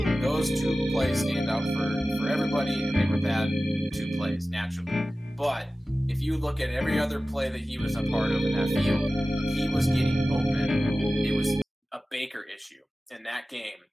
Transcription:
<<
  \new Staff \with { instrumentName = "Tonewheel organ" } { \time 12/8 \key bes \mixolydian \tempo 4. = 62 r8 <a' bes'>4 d''8 f''8 <e'' f''>2 r4. | r1. | r8 <a' bes'>4 d''8 f''8 <e'' f''>2 r8 <g' aes'>4 | }
  \new Staff \with { instrumentName = "Tonewheel organ" } { \clef bass \time 12/8 \key bes \mixolydian <d aes c'>1. | <d aes c'>8 r1 r4. | <d aes c'>1. | }
  \new Staff \with { instrumentName = "Clean electric guitar" } { \clef bass \time 12/8 \key bes \mixolydian <bes, f aes d'>8 r4 <bes, f aes d'>8 r2 r8 <bes, f aes d'>8 r4 | r4. <bes, f aes d'>8 r2 r8 <bes, f aes d'>8 r4 | r4. <bes, f aes d'>8 r2 r8 <bes, f aes d'>8 r4 | }
  \new Staff \with { instrumentName = "Upright bass" } { \clef bass \time 12/8 \key bes \mixolydian bes,,4. f,4. d,4. ges,4. | f,4. bes,,4. c,4. d,4. | bes,,4. g,,4. f,,4. aes,,4. | }
>>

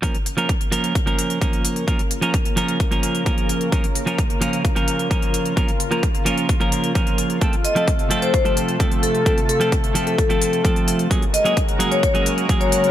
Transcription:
<<
  \new Staff \with { instrumentName = "Vibraphone" } { \time 4/4 \key bes \minor \tempo 4 = 130 r1 | r1 | r1 | r1 |
r8 ees''16 r4 c''16 c''16 r4 r16 a'16 a'16 | r8 a'16 r4 a'4. r8. | r8 ees''16 r4 des''16 des''16 r4 des''8. | }
  \new Staff \with { instrumentName = "Clean electric guitar" } { \time 4/4 \key bes \minor <f bes des' bes'>16 r8 <f bes des' bes'>16 r8 <f bes des' bes'>8 r16 <f bes des' bes'>8. <f bes des' bes'>4 | <f bes des' bes'>16 r8 <f bes des' bes'>16 r8 <f bes des' bes'>8 r16 <f bes des' bes'>8. <f bes des' bes'>4 | <f bes des' bes'>16 r8 <f bes des' bes'>16 r8 <f bes des' bes'>8 r16 <f bes des' bes'>8. <f bes des' bes'>4 | <f bes des' bes'>16 r8 <f bes des' bes'>16 r8 <f bes des' bes'>8 r16 <f bes des' bes'>8. <f bes des' bes'>4 |
<f a c' a'>16 r8 <f a c' a'>16 r8 <f a c' a'>8 r16 <f a c' a'>8. <f a c' a'>4 | <f a c' a'>16 r8 <f a c' a'>16 r8 <f a c' a'>8 r16 <f a c' a'>8. <f a c' a'>4 | <ges bes des' aes'>16 r8 <ges bes des' aes'>16 r8 <ges bes des' aes'>8 r16 <ges bes des' aes'>8. <ges bes des' aes'>4 | }
  \new Staff \with { instrumentName = "Analog synth pad" } { \time 4/4 \key bes \minor << { <des bes bes'>1~ | <des bes bes'>1~ | <des bes bes'>1~ | <des bes bes'>1 |
<c a a'>1~ | <c a a'>1 | <des aes bes'>1 | } \\ { f'1~ | f'1~ | f'1~ | f'1~ |
f'1~ | f'1 | ges'1 | } >> }
  \new DrumStaff \with { instrumentName = "Drums" } \drummode { \time 4/4 <hh bd>16 hh16 hh16 hh16 <hh bd>16 hh16 hh16 hh16 <hh bd>16 hh16 hh16 hh16 <hh bd>16 hh16 hh16 hh16 | <hh bd>16 hh16 hh16 hh16 <hh bd>16 hh16 hh16 hh16 <hh bd>16 hh16 hh16 hh16 <hh bd>16 hh16 hh16 hh16 | <hh bd>16 hh16 hh16 hh16 <hh bd>16 hh16 hh16 hh16 <hh bd>16 hh16 hh16 hh16 <hh bd>16 hh16 hh16 hh16 | <hh bd>16 hh16 hh16 hh16 <hh bd>16 hh16 hh16 hh16 <hh bd>16 hh16 hh16 hh16 <hh bd>16 hh16 hh16 hh16 |
<hh bd>16 hh16 hh16 hh16 <hh bd>16 hh16 hh16 hh16 <hh bd>16 hh16 hh16 hh16 <hh bd>16 hh16 hh16 hh16 | <hh bd>16 hh16 hh16 hh16 <hh bd>16 hh16 hh16 hh16 <hh bd>16 hh16 hh16 hh16 <hh bd>16 hh16 hh16 hh16 | <hh bd>16 hh16 hh16 hh16 <hh bd>16 hh16 hh16 hh16 <hh bd>16 hh16 hh16 hh16 <hh bd>16 hh16 hh16 hh16 | }
>>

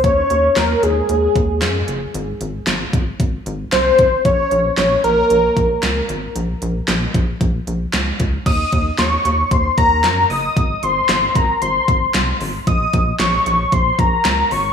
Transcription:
<<
  \new Staff \with { instrumentName = "Analog synth lead" } { \time 4/4 \key ees \dorian \tempo 4 = 114 des''4 bes'8 aes'2 r8 | r2. c''4 | des''4 des''8 bes'2 r8 | r1 |
ees'''4 des'''4 c'''8 bes''4 ees'''8~ | ees'''8 c'''4 bes''8 c'''4. r8 | ees'''4 des'''4 c'''8 bes''4 des'''8 | }
  \new Staff \with { instrumentName = "Analog synth bass" } { \clef bass \time 4/4 \key ees \dorian ees,8 ees,8 ees,8 ees,8 ees,8 ees,8 ges,8 ges,,8 | aes,,8 aes,,8 aes,,8 aes,,8 aes,,8 aes,,8 c,8 aes,,8 | bes,,8 bes,,8 bes,,8 bes,,8 bes,,8 bes,,8 des,8 aes,,8 | bes,,8 bes,,8 bes,,8 bes,,8 bes,,8 bes,,8 des,8 des,8 |
ees,8 ees,8 ees,8 ees,8 ees,8 ees,8 ges,8 ges,,8 | aes,,8 aes,,8 aes,,8 aes,,8 aes,,8 aes,,8 c,8 aes,,8 | bes,,8 bes,,8 bes,,8 bes,,8 bes,,8 bes,,8 des,8 aes,,8 | }
  \new DrumStaff \with { instrumentName = "Drums" } \drummode { \time 4/4 <hh bd>8 hh8 <hc hh sn>8 hh8 hh8 <hh bd>8 <hc hh sn>8 hh8 | hh8 hh8 <hc hh sn>8 <hh bd>8 <hh bd>8 hh8 <hc hh sn>8 <hh bd>8 | <hh bd>8 hh8 <hc hh sn>8 hh8 hh8 <hh bd>8 <hc hh sn>8 hh8 | hh8 hh8 <hc hh sn>8 <hh bd>8 <hh bd>8 hh8 <hc hh sn>8 <hh bd>8 |
<cymc hh bd>8 <hh bd>8 <hc hh sn>8 hh8 <hh bd>8 <hh bd>8 <hc hh sn>8 hho8 | <hh bd>8 hh8 <hc hh sn>8 <hh bd>8 hh8 <hh bd>8 <hc hh sn>8 hho8 | <hh bd>8 <hh bd>8 <hc hh sn>8 hh8 <hh bd>8 <hh bd>8 <hc hh sn>8 hho8 | }
>>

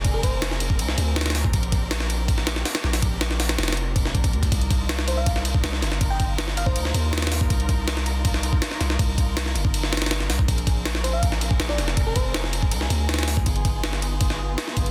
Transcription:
<<
  \new Staff \with { instrumentName = "FM electric piano" } { \time 4/4 \key c \minor \tempo 4 = 161 r16 bes'16 c''8. r2 r8. | r1 | r1 | r4. c''16 f''8 r4. r16 |
r16 g''8 r8. f''16 c''4 r4 r16 | r1 | r1 | r4. c''16 f''8 r4 d''8 r16 |
r16 bes'16 c''8. r2 r8. | r1 | }
  \new Staff \with { instrumentName = "String section" } { \time 4/4 \key c \minor << { <c' d' bes'>1~ | <c' d' bes'>1~ | <c' d' bes'>1 | <ees' bes'>1~ |
<ees' bes'>1~ | <ees' bes'>1~ | <ees' bes'>1 | <c' d' bes'>1~ |
<c' d' bes'>1 | <b ees'>1 | } \\ { aes'1 | g'1~ | g'1 | f'1~ |
f'1~ | f'1~ | f'1 | aes'1~ |
aes'1 | f'1 | } >> }
  \new Staff \with { instrumentName = "808-style bass" } { \clef bass \time 4/4 \key c \minor f,,2 c,8 d,4. | bes,,2. r8 bes,,8 | bes,,4. f,,4. bes,,8 d,8 | c,2. c,8 g,,8~ |
g,,2 d,8 ees,4. | c,2. r8 c,8 | c,4. g,,2 c,8 | bes,,2. bes,,8 f,,8~ |
f,,2 c,8 d,4. | g,,2. r8 g,,8 | }
  \new DrumStaff \with { instrumentName = "Drums" } \drummode { \time 4/4 <bd cymr>8 <bd cymr>8 <cymr sn>16 sn16 cymr16 bd16 cymr16 sn16 cymr8 <cymr sn>32 <cymr sn>32 <cymr sn>32 <cymr sn>32 <hho sn>16 bd16 | <bd cymr>16 cymr16 <bd cymr>8 <cymr sn>16 sn16 cymr8 <bd cymr>16 sn16 <cymr sn>16 sn16 <hho sn>16 <cymr sn>16 sn16 <hho sn>16 | <bd cymr>8 <cymr sn>16 sn16 <hho sn>16 <cymr sn>16 <cymr sn>32 <cymr sn>32 <cymr sn>32 <cymr sn>32 cymr8 <bd cymr>16 sn16 <bd cymr>16 <bd cymr>16 cymr16 <bd cymr>16 | <bd cymr>16 cymr16 <bd cymr>8 <cymr sn>16 sn16 cymr8 <bd cymr>16 sn16 cymr16 bd16 <cymr sn>16 sn16 <cymr sn>16 sn16 |
<bd cymr>8 <bd cymr>8 <cymr sn>16 sn16 cymr16 bd16 cymr16 sn16 cymr8 <cymr sn>32 <cymr sn>32 <cymr sn>32 <cymr sn>32 <hho sn>16 bd16 | <bd cymr>16 cymr16 <bd cymr>8 <cymr sn>16 sn16 cymr8 <bd cymr>16 sn16 cymr16 bd16 <cymr sn>16 sn16 <cymr sn>16 sn16 | <bd cymr>8 <bd cymr>8 <cymr sn>16 sn16 cymr16 bd16 cymr16 sn16 <cymr sn>32 <cymr sn>32 <cymr sn>32 <cymr sn>32 <cymr sn>16 sn16 <hho sn>16 bd16 | <bd cymr>16 cymr16 <bd cymr>8 <cymr sn>16 sn16 cymr8 <bd cymr>16 sn16 cymr16 bd16 <cymr sn>16 sn16 <cymr sn>16 sn16 |
<bd cymr>8 <bd cymr>8 <cymr sn>16 sn16 cymr16 bd16 cymr16 sn16 cymr8 <cymr sn>32 <cymr sn>32 <cymr sn>32 <cymr sn>32 <hho sn>16 bd16 | <bd cymr>16 cymr16 <bd cymr>8 <cymr sn>16 sn16 cymr8 <bd cymr>16 sn8. <cymr sn>16 sn16 <bd cymr>16 cymr16 | }
>>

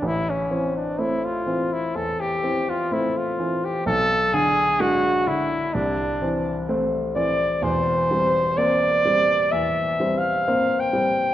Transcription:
<<
  \new Staff \with { instrumentName = "Trumpet" } { \time 4/4 \key a \phrygian \tempo 4 = 63 e'16 cis'8 d'16 e'16 f'8 e'16 a'16 g'8 f'16 e'16 f'8 g'16 | a'8 gis'8 fis'8 e'8 d'4 r8 d''8 | \key c \mixolydian c''4 d''4 \tuplet 3/2 { e''4 f''8~ f''8 g''4 } | }
  \new Staff \with { instrumentName = "Grand piano" } { \time 4/4 \key a \phrygian a,,8 <e c'>8 <a c'>8 <e c'>8 e,8 <e c'>8 <a c'>8 <e c'>8 | b,,8 <d d'>8 <gis d'>8 <d d'>8 c,8 <e c'>8 <a c'>8 <e c'>8 | \key c \mixolydian <e,, e,>8 <g c'>8 <bes c'>8 <g c'>8 e,8 <g c'>8 <bes c'>8 <g c'>8 | }
>>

